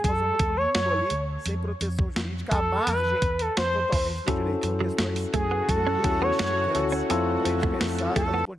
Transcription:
0.04 F#2 A4, kick, closed hi-hat
0.39 E2, kick, closed hi-hat
0.57 C#5
0.74 F#2 C#5, snare, closed hi-hat
1.10 D2, closed hi-hat
1.46 F2, closed hi-hat
1.81 F2, closed hi-hat
1.99 kick
2.16 F2, snare, closed hi-hat
2.51 F2 A4, kick, closed hi-hat
2.87 F2 B4, closed hi-hat
3.22 E2, kick, closed hi-hat
3.39 A4, closed hi-hat
3.57 F2 C5, snare, closed hi-hat
3.92 E2, kick, open hi-hat
4.27 F#2 C#3 F#3 A3 C#4 E4 F#4 A4, kick, closed hi-hat
4.63 F#2, muted clean electric guitar stroke, closed hi-hat
4.80 F#3
4.98 F#2, muted clean electric guitar stroke, snare, closed hi-hat
5.16 closed hi-hat
5.34 F#2 A3 G#4, kick, closed hi-hat
5.51 B3
5.69 F#2 A4, kick, closed hi-hat
5.87 C#4
6.03 E2 C#4 E4 F#4 A4, muted clean electric guitar stroke, kick, closed hi-hat
6.22 B3 C#5
6.39 F#2 A3 C#5, snare, closed hi-hat
6.57 muted clean electric guitar stroke
6.74 D2 C#4 E4 F#4 A4, closed hi-hat
6.92 C#4
7.10 F2 B3 C4 E4 F4 A4, closed hi-hat
7.45 F2, muted clean electric guitar stroke, closed hi-hat
7.63 A3, kick
7.81 F2, muted clean electric guitar stroke, snare, closed hi-hat
7.99 closed hi-hat
8.16 F2 A3 A4, kick, closed hi-hat
8.34 B3

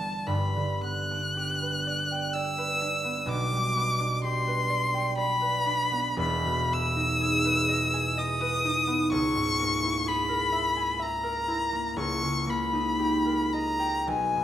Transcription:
Already playing: G1 G2 E3 B3 E4 G4 B4 E5 A5
0.00 G3
0.26 G1 G2 B5
0.56 D3
0.83 B3 F#6
1.11 D4
1.37 G4
1.62 B4
1.87 D5
2.11 G5
2.33 D5 E6
2.58 B4
2.81 D4
3.04 B3
3.26 B1 B2 D6
3.52 G3
3.76 B3
4.00 D4
4.24 G4 C6
4.47 B4
4.70 D5
4.94 G5
5.17 D5 B5
5.41 B4
5.66 D4
5.91 B3
6.16 E1 E2
6.21 B5
6.46 B2
6.71 B3 E6
6.96 D#4
7.21 G#4
7.45 B4
7.69 D#5
7.93 G#5
8.18 D#5 D#6
8.41 B4
8.65 D#4
8.87 B3
9.11 C#2 C#6
9.35 G#2
9.59 A#3
9.83 E4
10.06 G#4 B5
10.29 A#4
10.52 E5
10.76 G#5
10.99 E5 A#5
11.23 A#4
11.48 E4
11.73 A#3
11.96 C#2 C#6
12.22 C#3
12.47 A#3 B5
12.73 D#4
12.99 G4
13.26 A#4
13.53 D#5 A#5
13.79 G5
14.07 B1 G#5
14.36 B2

